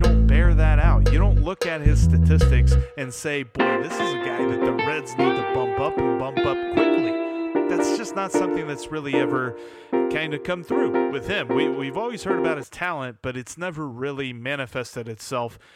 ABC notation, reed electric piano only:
X:1
M:4/4
L:1/16
Q:"Swing 16ths" 1/4=76
K:Cmix
V:1 name="Reed electric piano"
z16 | z2 [CFGB] z3 [CFGB] [CFGB] z2 [CFGB] [GB] z2 [CFGB] z | z2 [DFGB] z3 [DFGB] [DFGB] z2 [DFAB] [AB] z2 [DFAB] z | z2 [CFGB] z3 [CFGB] [CFGB] z2 [CFGB] [GB] z2 [CFGB] z |]